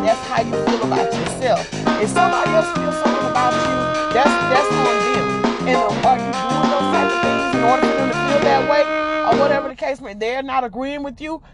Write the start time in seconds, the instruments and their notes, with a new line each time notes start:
Already playing: tenor saxophone C4
0.07 closed hi-hat
0.23 muted fingered electric bass stroke, closed hi-hat
0.37 fingered electric bass G1, kick, closed hi-hat
0.53 hollow-body jazz guitar G4 A#4 D#5, closed hi-hat
0.67 snare
0.82 fingered electric bass C3, closed hi-hat
0.96 hollow-body jazz guitar G4 A#4 F5, closed hi-hat
1.12 fingered electric bass F#1, snare, closed hi-hat
1.26 fingered electric bass F1, kick, closed hi-hat
1.42 closed hi-hat
1.56 closed hi-hat
1.72 fingered electric bass G#1, closed hi-hat
1.86 tenor saxophone D#4, muted fingered electric bass stroke, snare
2.02 fingered electric bass C2, closed hi-hat
2.16 tenor saxophone F4, hollow-body jazz guitar G#4 C5 F5, closed hi-hat
2.32 closed hi-hat
2.46 fingered electric bass D#2, hollow-body jazz guitar G#4 C5 D#5, kick, closed hi-hat
2.61 closed hi-hat
2.75 fingered electric bass F2, tenor saxophone D#4, kick, closed hi-hat
2.91 closed hi-hat
3.05 hollow-body jazz guitar G#4 C5 D#5, snare
3.21 fingered electric bass F1, closed hi-hat
3.35 fingered electric bass G1, tenor saxophone D#4, closed hi-hat
3.51 fingered electric bass F#1, snare, closed hi-hat
3.65 fingered electric bass F1, kick, closed hi-hat
3.80 closed hi-hat
3.94 closed hi-hat
4.11 muted fingered electric bass stroke, kick, closed hi-hat
4.24 tenor saxophone F4, muted fingered electric bass stroke, snare
4.41 fingered electric bass G#1, closed hi-hat
4.55 hollow-body jazz guitar G#4 C5 D#5, tenor saxophone G#4, closed hi-hat
4.70 fingered electric bass D#2, closed hi-hat
4.84 hollow-body jazz guitar G#4 C5 D#5, closed hi-hat
5.00 muted fingered electric bass stroke, closed hi-hat
5.14 fingered electric bass C2, kick, closed hi-hat
5.29 closed hi-hat
5.44 snare
5.59 fingered electric bass F2, closed hi-hat
5.73 hollow-body jazz guitar G#4 C5 F5, closed hi-hat
5.89 fingered electric bass C#2, snare, closed hi-hat
6.03 fingered electric bass C2, tenor saxophone A#3, kick, closed hi-hat
6.19 closed hi-hat
6.33 tenor saxophone C4, closed hi-hat
6.49 fingered electric bass D#2, closed hi-hat
6.63 muted fingered electric bass stroke, snare
6.79 fingered electric bass G2, closed hi-hat
6.93 tenor saxophone F4, hollow-body jazz guitar G4 A#4 F5, closed hi-hat
7.09 closed hi-hat
7.23 fingered electric bass A#2, hollow-body jazz guitar G4 A#4 D#5, kick, closed hi-hat
7.39 closed hi-hat
7.53 fingered electric bass C3, tenor saxophone D#4, kick, closed hi-hat
7.68 closed hi-hat
7.83 hollow-body jazz guitar G4 A#4 D#5, snare
7.98 fingered electric bass C2, closed hi-hat
8.12 fingered electric bass D2, tenor saxophone F4, closed hi-hat
8.28 fingered electric bass C#2, tenor saxophone D#4, snare, closed hi-hat
8.42 fingered electric bass C2, hollow-body jazz guitar G4 A#4 D#5, kick, snare, crash
9.32 fingered electric bass C2, hollow-body jazz guitar G4 A#4 D#5, kick, snare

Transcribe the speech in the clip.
that's how you feel about yourself. If somebody else feels something about you, that's, that's on them. And are you doing those type of things in order for them to feel that way or whatever the case may they're not agreeing with you?